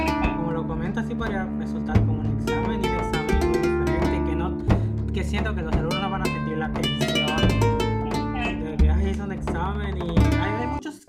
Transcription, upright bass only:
Already playing: D2
0.24 D3
1.95 A1
3.32 D2
4.70 D2
5.73 D3
7.43 A1
8.79 D2
10.17 D2

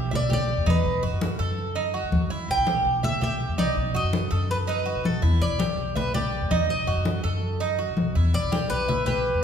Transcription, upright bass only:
Already playing: B1
0.57 E2
0.66 E2
0.85 B1
1.03 F#2
1.13 F#2
1.39 F#2
2.03 B1
2.12 D#2
2.30 E2
2.48 B1
2.57 B1
2.85 B1
3.49 E2
3.58 C2
3.77 B1
3.95 F#2
4.04 F#2
4.32 F#2
4.95 B1
5.04 B1
5.22 E2
5.41 B1
5.49 B1
5.77 B1
6.41 E2
6.51 E2
6.69 B1
6.88 F#2
6.97 F#2
7.24 F#2
7.89 B1
7.97 B1
8.15 E2
8.34 B1
8.43 B1
8.71 B1
9.34 E2

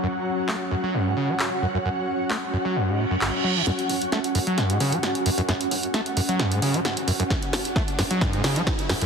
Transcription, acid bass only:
0.03 F#2
0.49 A3
0.71 F#2
0.83 F#3
0.94 F#2
1.06 G#2
1.17 C#3
1.29 F#3
1.62 F#2
1.74 F#2
1.85 F#2
2.30 A3
2.53 F#2
2.65 F#3
2.76 F#2
2.88 G#2
2.99 A2
3.11 F#2
3.21 F#1
3.44 F#3
3.56 E3
3.67 F#2
4.12 A3
4.35 F#2
4.47 F#3
4.58 F#2
4.70 G#2
4.80 C#3
4.92 F#3
5.26 F#2
5.38 F#2
5.48 F#2
5.94 A3
6.17 F#2
6.29 F#3
6.39 F#2
6.51 G#2
6.62 C#3
6.74 F#3
7.08 F#2
7.20 F#2
7.30 F#2
7.76 A3
7.98 F#2
8.11 F#3
8.21 F#2
8.33 G#2
8.44 C#3
8.56 F#3
8.90 F#2
9.01 F#2

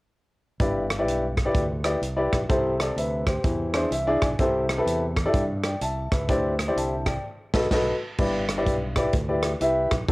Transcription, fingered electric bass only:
0.60 G1
1.07 B1
1.54 D2
2.02 C2
2.33 B1
2.49 C2
2.96 D2
3.44 E2
3.91 C2
4.22 B1
4.39 C2
4.86 E2
5.34 G2
5.81 C2
6.12 C#2
6.29 D2
6.76 C2
7.54 B1
7.71 B1
8.19 G1
8.67 B1
9.13 D2
9.61 C2
9.92 B1
10.08 C2

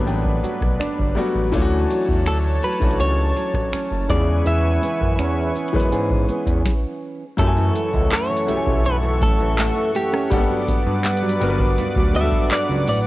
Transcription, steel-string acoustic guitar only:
Already playing: G2 F#3 B3
0.06 D4
0.43 F#3
0.80 D4
1.17 F#3
1.90 F#3
2.27 A3
2.63 F#3
3.00 C#4
3.36 F#3
3.73 C#4
4.09 E3
4.46 E3
4.82 B3
5.19 C#4
5.55 B3
5.92 G#4
6.29 B3
7.38 F#2
7.57 E3
7.75 A3
7.93 E3
8.11 A3
8.30 E3
8.48 A3
8.66 C#4
8.84 F#2
9.03 E3
9.21 A3
9.39 E3
9.58 A3
9.76 E3
9.94 A3
10.13 C#4
10.31 G2
10.50 F#3
10.68 B3
10.86 F#3
11.04 B3
11.23 F#3
11.41 B3
11.60 D4
11.78 G2
11.96 F#3
12.15 B3
12.33 F#3
12.51 B3
12.70 F#3
12.88 B3

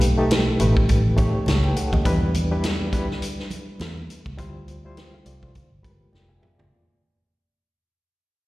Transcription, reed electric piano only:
Already playing: A3 D#4 G4 B4
0.17 A3 D#4 G4 A4
0.60 A3 C#4 G4 B4
0.67 D#4
1.17 A3 D#4 G4 C#5
1.47 C#5 A5
1.64 B4 G5
1.76 A4 F#5
1.93 G4 D#5
2.05 G3 D4 E4 B4
2.51 G3 D4 E4 B4
2.93 G3 D4 E4 B4
4.38 G3 E4 F4 C5
4.85 G3 E4 F4 C5
4.97 G5
5.14 A4 F5
5.26 F4 D5
5.42 E4 C5
5.83 G#3 F4 G4 A#4 B5
5.90 B4
6.13 F4 D5 G5
6.29 G#4 F5 G#5
6.42 G#4 E5
6.58 F4 D5

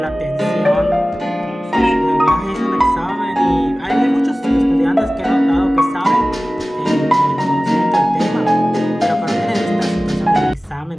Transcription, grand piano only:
Already playing: D#5
0.65 D5
0.92 F5
1.73 A#5
2.20 D#6
2.28 C#6
2.80 B5
3.09 A#5
3.36 G#5
3.90 F#5
4.97 E5
5.24 F#5
5.78 C#6
6.06 B5
7.11 B5
7.38 A#5
7.94 G#5
8.46 G#5
9.02 F5
10.26 G#5
10.36 F#5

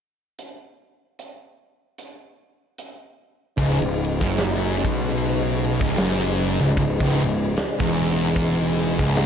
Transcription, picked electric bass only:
3.58 C#1
3.82 C#1
4.21 F#1
4.85 B1
5.81 C#1
5.97 F#1
6.61 C#1
6.77 C#1
7.01 C#1
7.24 C#1
7.80 E1
8.99 C#1

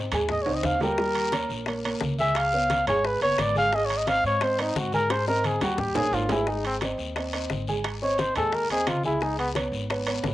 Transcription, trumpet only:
0.32 D#5
0.42 C#5
0.55 D#5
0.66 F5
0.83 A#4
2.20 E5
2.37 F5
2.87 C#5
3.06 B4
3.22 C#5
3.41 D5
3.58 F5
3.75 D#5
3.86 C#5
3.97 D#5
4.08 F5
4.27 C#5
4.43 C5
4.61 D#4
4.78 F#4
4.94 A#4
5.12 C5
5.28 A#4
5.47 G#4
5.63 F#4
5.80 G4
5.96 G#4
6.14 F4
6.32 E4
6.49 D#4
6.67 C4
8.03 C#5
8.20 C5
8.37 A4
8.55 A#4
8.71 G#4
8.88 F4
9.06 E4
9.23 D#4
9.39 B3

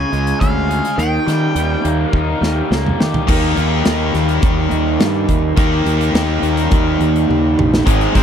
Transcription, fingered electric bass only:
0.13 C#2
0.41 D2
0.98 D#2
1.27 D#3
1.55 D#2
1.85 D#2
2.13 D#2
2.41 D#2
2.71 C#2
3.01 D#3
3.29 D#2
3.58 D#2
3.86 D#2
4.14 D#2
4.43 D#2
4.72 D#2
5.00 G2
5.29 D#2
5.57 D#2
5.86 D#2
6.14 D#2
6.42 D#2
6.72 D#2
7.01 D#2
7.29 D#2
7.59 A#1
7.87 G#1
8.15 G#1

